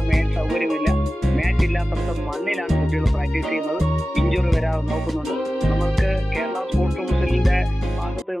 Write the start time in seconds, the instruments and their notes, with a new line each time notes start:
Already playing: fingered electric bass G#1, tine electric piano D#4 G#4 A#4 C5, string section G#4 G#5, clean electric guitar C5
0.13 fingered electric bass G#1, kick, cross-stick, closed hi-hat
0.33 closed hi-hat
0.49 clean electric guitar A#3 D#4 G4 A#4 C5, closed hi-hat
0.70 clean electric guitar C#5, closed hi-hat
0.83 fingered electric bass C#2, tine electric piano D#4 F4 G#4, string section F4 F5, closed hi-hat
0.89 tine electric piano C#5
1.06 closed hi-hat
1.22 fingered electric bass C2, clean electric guitar G#3 C#4 F4 C5, closed hi-hat
1.43 fingered electric bass A#1, closed hi-hat
1.59 fingered electric bass G#1, kick, cross-stick, closed hi-hat
1.79 closed hi-hat
1.95 clean electric guitar G#3 C#4 F4 C5, open hi-hat
2.15 clean electric guitar G#3 C#4 F4 C5, closed hi-hat
2.29 tine electric piano C#4 F4 G4, string section A#4 A#5, closed hi-hat
2.35 tine electric piano A#4
2.53 closed hi-hat
2.69 fingered electric bass D#2, clean electric guitar A#3 D#4 G4 C#5, closed hi-hat
2.89 closed hi-hat
3.06 fingered electric bass C#2, kick, cross-stick, closed hi-hat
3.25 closed hi-hat
3.42 clean electric guitar A#3 D#4 G4 C#5 D#5, closed hi-hat
3.63 closed hi-hat
3.80 fingered electric bass D#2, clean electric guitar C#5, closed hi-hat
3.98 closed hi-hat
4.15 fingered electric bass C#2, clean electric guitar A#3 D#4 G4 C#5, closed hi-hat
4.36 fingered electric bass C2, closed hi-hat
4.52 fingered electric bass A#1, kick, cross-stick, closed hi-hat
4.73 closed hi-hat
4.88 clean electric guitar A#3 D#4 G4 C#5, open hi-hat
5.09 cross-stick, closed hi-hat
5.22 tine electric piano C4 D#4, string section G4 G5, closed hi-hat
5.26 tine electric piano G4 G#4, clean electric guitar C5
5.35 tine electric piano A#4
5.45 closed hi-hat
5.61 fingered electric bass G#1, clean electric guitar A#3 D#4 G4 C5, closed hi-hat
5.81 closed hi-hat
5.97 fingered electric bass G#1, kick, cross-stick, closed hi-hat
6.17 closed hi-hat
6.35 clean electric guitar A#3 D#4 G4 A#4 C5, closed hi-hat
6.55 clean electric guitar C5, closed hi-hat
6.70 fingered electric bass C#2, tine electric piano C4 D#4 F4, string section G#4 G#5, closed hi-hat
6.76 tine electric piano G4
6.82 tine electric piano G#4
6.91 closed hi-hat
7.08 fingered electric bass C2, clean electric guitar G#3 C#4 F4 C5, closed hi-hat
7.29 fingered electric bass A#1, closed hi-hat
7.45 fingered electric bass G#1, kick, cross-stick, closed hi-hat
7.66 closed hi-hat
7.81 clean electric guitar G#3 C#4 F4 C5, open hi-hat
8.02 clean electric guitar G#3 C#4 F4 C5, closed hi-hat
8.16 tine electric piano A#3 C#4, string section C#5 C6, closed hi-hat